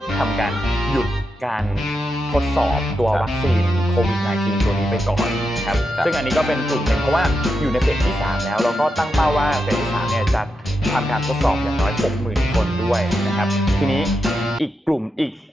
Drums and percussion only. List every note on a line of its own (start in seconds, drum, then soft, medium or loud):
4.60 kick loud
4.60 closed hi-hat medium
4.99 closed hi-hat medium
5.17 snare loud
5.17 closed hi-hat medium
5.56 closed hi-hat medium
5.67 snare soft
5.74 kick medium
5.74 closed hi-hat medium
6.12 closed hi-hat medium
6.30 snare loud
6.30 closed hi-hat medium
6.68 closed hi-hat medium
6.86 kick loud
6.86 closed hi-hat loud
7.24 kick medium
7.24 closed hi-hat medium
7.43 snare loud
7.43 closed hi-hat loud
7.82 kick loud
7.82 closed hi-hat medium
8.00 kick loud
8.00 closed hi-hat medium
8.39 closed hi-hat medium
8.58 snare loud
8.58 closed hi-hat medium
8.95 closed hi-hat medium
9.14 kick loud
9.14 closed hi-hat medium
9.52 closed hi-hat medium
9.70 snare loud
9.70 closed hi-hat medium
10.08 closed hi-hat medium
10.27 kick loud
10.27 closed hi-hat medium
10.65 closed hi-hat medium
10.84 snare loud
10.84 closed hi-hat medium
11.22 closed hi-hat medium
11.41 kick loud
11.41 closed hi-hat medium
11.79 kick medium
11.79 closed hi-hat medium
11.97 snare loud
11.97 closed hi-hat loud
12.36 kick loud
12.36 closed hi-hat medium
12.54 kick loud
12.54 closed hi-hat medium
12.93 closed hi-hat medium
13.11 snare loud
13.11 closed hi-hat medium
13.50 closed hi-hat medium
13.67 kick loud
13.67 closed hi-hat medium
14.05 closed hi-hat medium
14.23 snare loud
14.23 closed hi-hat medium